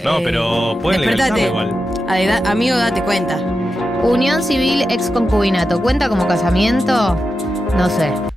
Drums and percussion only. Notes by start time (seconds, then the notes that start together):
0.49 cabasa
0.65 cabasa
0.80 cabasa
0.95 cabasa
1.09 cabasa
1.39 cabasa
1.55 cabasa
1.68 cabasa
1.98 cabasa
2.14 cabasa
2.28 cabasa
2.58 cabasa
2.73 cabasa
2.88 cabasa
3.04 cabasa
3.18 cabasa
3.33 cabasa
3.48 cabasa
3.78 cabasa
3.94 cabasa
4.08 cabasa
4.38 cabasa
4.54 cabasa
4.69 cabasa
4.99 cabasa
5.14 cabasa
5.28 kick, cabasa
5.45 cabasa
5.59 cabasa
5.75 cabasa
5.89 kick, cabasa
6.20 cabasa
6.35 cabasa
6.49 kick, cabasa
6.80 cabasa
6.95 cabasa
7.09 kick, cabasa
7.39 cabasa
7.55 cabasa
7.69 kick, cabasa
7.85 cabasa
7.99 cabasa
8.16 cabasa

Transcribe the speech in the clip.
No, Eh, pero pueden despertate. legalizarlo igual. Da- amigo, date cuenta. Unión civil ex concubinato, ¿cuenta como casamiento? No sé.